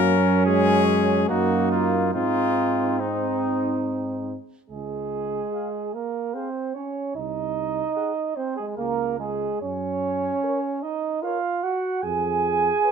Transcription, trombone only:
Already playing: A#3
0.46 C#4
1.29 A#3
2.13 C4
4.70 G#3
5.94 A#3
6.34 C4
6.76 C#4
7.16 D#4
8.37 C4
8.59 G#3
8.78 A#3
9.20 G#3
9.63 C#4
10.83 D#4
11.22 F4
11.63 F#4
12.03 G#4

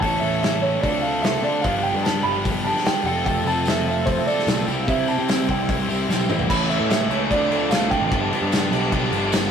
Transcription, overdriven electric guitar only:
0.02 E3 A3 C#4 A4
0.22 A3 C#4 A4
0.43 E3 A3 C#4 A4
0.82 F3 A3 D4 A4
1.02 A3 D4 A4
1.24 F3 A3 D4 A4
1.44 A3 D4 A4
1.64 F3 B3 D4 G4
1.86 B3 D4 G4
2.06 F3 B3 D4 G4
2.66 B3 D4 G4
2.87 F3 B3 D4 G4
3.06 F3 C4 F4 A4
3.26 F3 C4 F4 A4
3.47 C4 F4 A4
3.68 F3 C4 F4 A4
4.28 C4 F4 A4
4.47 F3 C4 F4 A4
4.67 G3 C4 E4 G4
4.88 G3 C4 E4 G4
5.08 C4 E4 G4
5.28 G3 C4 E4 G4
5.88 C4 E4 G4
6.08 G3 C4 E4 G4
6.29 C4 E4 G4
6.50 E3 A3 C#4
6.70 E3 A3 C#4
6.89 E3 A3 C#4
7.10 E3 A3 C#4
7.31 F3 A3 D4
7.51 F3 A3 D4
7.71 F3 A3 D4
7.92 F3 A3 D4
8.12 F3 B3 D4
8.32 F3 B3 D4
8.52 F3 B3 D4
8.72 F3 B3 D4
8.92 F3 B3 D4
9.11 F3 B3 D4
9.31 F3 B3 D4

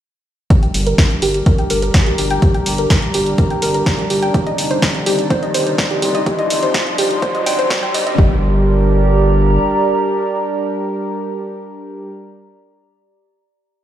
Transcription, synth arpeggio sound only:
0.50 G4
0.63 G5
0.87 A#4
1.22 G4
1.46 A#4
1.59 G5
1.70 A#4
1.83 A#4
2.07 G4
2.18 G4
2.31 G5
2.42 G4
2.55 G5
2.79 A#4
3.14 G4
3.38 A#4
3.51 G5
3.62 A#4
3.75 A#4
3.99 G4
4.10 G4
4.22 G5
4.34 G4
4.47 D#5
4.71 C5
5.06 G4
5.30 C5
5.42 D#5
5.54 C5
5.67 C5
5.91 G4
6.02 G4
6.14 D#5
6.26 G4
6.39 D#5
6.63 C5
6.98 G4
7.22 C5
7.35 D#5
7.46 G5
7.58 C5
7.83 G5
7.94 D#5
8.07 D#5
8.18 G4

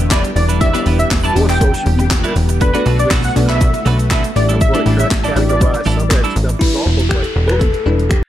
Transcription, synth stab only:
0.61 B3 D4 E4 G4 D5
0.74 B3 D4 E4 G4 D5
1.36 B3 D4 E4 G4 D5
2.61 B3 D4 F#4 A4 D5
2.74 B3 D4 F#4 A4 D5
3.36 B3 D4 F#4 A4 D5
4.36 A3 D4 E4 G4 D5
4.74 A3 D4 E4 G4 D5
5.36 A3 D4 E4 G4 D5
6.61 G3 D4 E4 B4
7.86 G3 D4 E4 B4

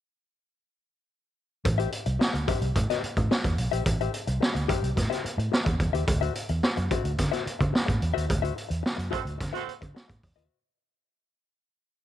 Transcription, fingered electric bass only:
1.66 A1
2.06 C2
2.34 D2
2.62 C2
2.76 A2
3.03 muted fingered electric bass stroke
3.17 A2
3.45 E2
3.58 B1
3.73 A#1
3.86 A1
4.27 C2
4.55 D2
4.83 C2
4.97 A2
5.25 muted fingered electric bass stroke
5.38 A2
5.66 E2
5.80 E2
5.94 D#2
6.08 D2
6.49 E2
6.77 F#2
7.04 D2
7.19 D3
7.46 muted fingered electric bass stroke
7.61 D3
7.88 A2
8.02 E2
8.16 D#2
8.30 D2
8.70 E2
8.98 F#2
9.25 D2
9.41 D3
9.68 muted fingered electric bass stroke
9.82 D3
10.10 A2
10.23 E2
10.36 D#2

